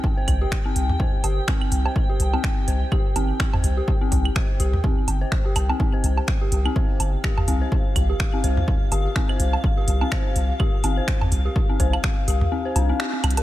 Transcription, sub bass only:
0.28 C2
0.76 C2
1.24 G1
1.72 C2
2.20 C2
2.68 C2
3.16 G1
3.64 C2
4.12 C2
4.60 C2
5.08 G1
5.56 C2
6.04 C2
6.52 C2
7.00 G1
7.48 C2
7.96 C2
8.44 C2
8.92 G1
9.40 C2
9.88 C2
10.36 C2
10.84 G1
11.32 C2
11.80 C2
12.28 C2
12.76 C2
13.24 C2

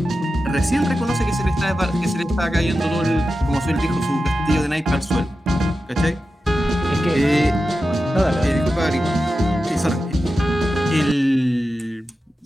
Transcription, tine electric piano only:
Already playing: G3 G#3 D#4
0.05 A5
0.11 A#5
0.24 A#5
0.47 G#5
0.59 G3 G#3 D#4
0.74 G#5
1.09 G#5 C6
2.54 G3 G#3 D#4
2.76 G5
2.80 D#5 G#5
3.04 D#5 G#5
3.28 F5 A#5
3.53 F5 A#5
3.78 G#5 C6
4.02 G#5 C6
4.25 G#5 C6
4.49 F5 G#5 C6
4.86 F5 G#5 C6
5.10 F5 G#5 C6
5.47 F5 G#5 C6
5.60 F5 G#5 C6
5.96 F5 G#5 C6
6.82 F3 A#3 D#4 G#4
7.31 F3 A#3 D#4 G#4
7.81 F3 A#3 D#4 G#4
8.29 F3 A#3 D#4 G#4
8.78 F3 A#3 D#4 G#4
9.27 F3 A#3 D#4 G#4
9.75 F3 A#3 D#4 G#4
10.24 F3 A#3 D#4 G#4
10.73 F3 A#3 D#4 G#4

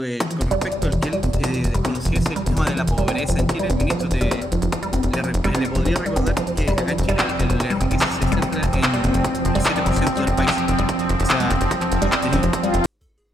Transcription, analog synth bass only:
0.41 F1
0.51 F1
0.82 F1
0.92 F1
1.23 F1
1.33 F1
1.64 F1
1.74 F1
2.05 F1
2.16 F1
2.46 F1
2.57 F1
2.87 F1
2.98 F1
3.29 F1
3.39 F1
3.70 F1
3.80 F1
4.11 F1
4.21 F1
4.52 F1
4.62 F1
4.93 F1
5.03 F1
5.34 F1
5.44 F1
5.75 F1
5.85 F1
6.16 F1
6.27 F1
6.57 F1
6.68 F1
6.98 F1
7.09 F1
7.40 F1
7.50 F1
7.81 F1
7.91 F1
8.22 F1
8.32 F1
8.63 F1
8.73 F1
9.04 F1
9.14 F1
9.45 F1
9.55 F1
9.86 F1
9.96 F1
10.27 F1
10.37 F1
10.68 F1
10.79 F1
11.09 F1
11.20 F1
11.50 F1
11.61 F1
11.92 F1
12.02 F1
12.33 F1
12.43 F1
12.74 F1

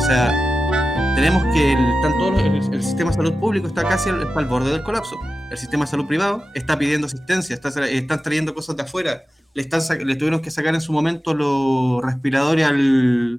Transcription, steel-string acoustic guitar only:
Already playing: D3 C4 F#4
0.26 D3
0.68 F#4
0.96 C3 E4
1.42 A#3
1.69 C3 C4
2.14 A#3
2.40 C3
2.83 C4
3.11 C3
3.55 E4
3.79 G2 F4
4.25 B3
4.50 A2
4.93 B2
5.22 C3 E4
5.65 A#3
5.93 A#2
6.36 C3
6.63 D3 F#4
7.07 C4
7.32 D3 F#4
7.76 C4
8.01 D3
8.47 F#4
8.74 D3
9.18 F#4

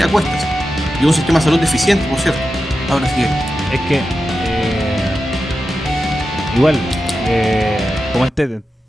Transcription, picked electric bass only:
0.07 E2
0.25 D2
0.43 D2
0.60 D2
0.77 D2
0.94 F1
1.13 F1
1.30 F1
1.47 D2
1.66 E1
1.82 E1
2.01 B1
2.17 C2
2.35 C2
2.53 C2
2.71 C2
2.88 C2
3.06 D2
3.22 D2
3.40 D2
3.57 F#2
3.76 F1
3.92 F1
4.11 F1
4.26 F1
4.46 E1
4.62 E1
4.80 E1
4.98 C2
5.15 C2
5.33 C2
5.50 C2
5.69 C2
5.85 D2
6.03 D2
6.20 D2
6.38 F#2
6.56 F1
6.73 F1
6.91 F1
7.10 F1
7.26 E1
7.44 E1
7.61 E1
7.80 C2
7.97 C2
8.14 C2

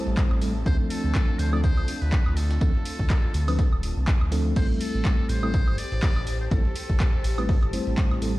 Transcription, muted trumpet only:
Already playing: A4
0.66 C5
0.90 A4
1.39 C5
1.53 D5
1.64 C5
2.02 B4
2.37 A4
4.56 C5
4.81 A4
5.29 C5
5.78 D5
6.41 C5
6.52 A4

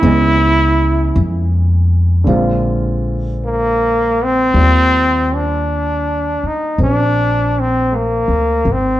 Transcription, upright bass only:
0.03 C#2
1.16 F2
2.27 A#1
4.54 D#2
6.43 muted upright bass stroke
6.78 A#1
8.28 D2
8.65 G#1

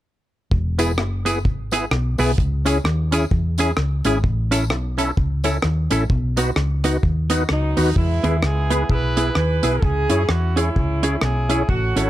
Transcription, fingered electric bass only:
0.52 E1
0.98 F#1
1.45 G#1
1.91 B1
2.19 B1
2.38 C#2
2.84 D#2
3.31 E2
3.77 C#2
4.05 G#1
4.24 A1
4.70 B1
5.17 C#2
5.64 D#2
5.91 A1
6.10 B1
6.56 C#2
7.03 D#2
7.50 C#2
7.78 D#2
7.96 E2
8.24 D#2
8.43 C#2
8.90 B1
9.36 D#2
9.64 B1
9.82 C#2
10.10 F#2
10.29 E2
10.76 C#2
11.22 B1
11.69 A1
11.96 G#1

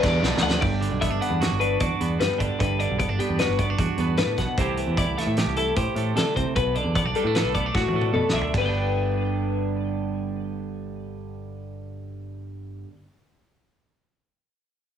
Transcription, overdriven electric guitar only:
Already playing: B2 G3 B3 D4
0.23 B2 G3 B3 D4
0.43 G3 B3 D4

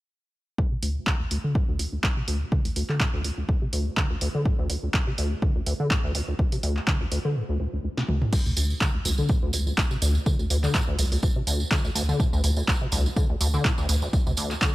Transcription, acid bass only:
0.58 D2
0.72 C3
0.82 D2
0.96 D#2
1.07 D3
1.20 D2
1.31 D2
1.44 D3
1.55 A2
1.68 D2
1.79 D2
1.92 D2
2.03 D2
2.17 C3
2.28 D2
2.41 D#2
2.52 D3
2.65 D2
2.76 D2
2.89 D3
3.00 A2
3.14 D2
3.25 D2
3.38 D2
3.49 D2
3.62 C3
3.73 D2
3.86 D#2
3.97 D3
4.10 D2
4.21 D2
4.35 D3
4.46 A2
4.59 D2
4.70 D2
4.83 D2
4.94 D2
5.07 C3
5.18 D2
5.31 D#2
5.42 D3
5.56 D2
5.66 D2
5.80 D3
5.91 A2
6.04 D2
6.15 D2
6.28 D2
6.39 D2
6.52 C3
6.63 D2
6.76 D#2
6.87 D3
7.01 D2
7.12 D2
7.25 D3
7.36 A2
7.49 D2
7.60 D2
7.73 D2
7.84 D2
7.97 C3
8.08 D2
8.22 D#2
8.33 D2
8.46 C3
8.57 D2
8.70 D#2
8.81 D3
8.94 D2
9.05 D2
9.18 D3
9.29 A2
9.43 D2
9.54 D2
9.67 D2
9.78 D2
9.91 C3
10.02 D2
10.15 D#2
10.26 D3
10.39 D2
10.50 D2
10.63 D3
10.74 A2
10.88 D2
10.99 D2
11.12 D2
11.23 D2
11.36 C3
11.47 D2
11.60 D#2
11.71 D3
11.84 D2
11.95 D2
12.09 D3
12.20 A2
12.33 D2
12.44 D2
12.57 D2
12.68 D2
12.81 C3
12.92 D2
13.05 D#2
13.16 D3
13.30 D2
13.41 D2
13.54 D3
13.65 A2
13.78 D2
13.89 D2
14.02 D2
14.13 D2
14.27 C3
14.37 D2
14.51 D#2
14.62 D3

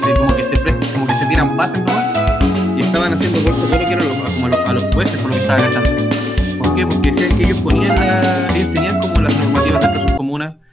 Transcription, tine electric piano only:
Already playing: C4 C#4 F4 G#4
1.34 B3 D#4 E4 G4
1.42 G#4
2.40 A#3 C#4 E4 G#4
3.45 C4 C#4 F4 G#4
5.57 B3 D4 F#4 A4
6.63 B3 D4 F#4 G#4
7.69 B3 C#4 E4 G4
7.77 G#4
9.29 B3 C#4 E4 G#4
9.81 A#3 C#4 F4 G4

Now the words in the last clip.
como, que se como que se tiran pases nomás. Y estaban haciendo bolsa todo lo que era los- como a los, a los jueces, por lo que estaba cachando. ¿Por qué? Porque decían que ellos ponían la, ellos tenían como las normativas dentro de sus comunas,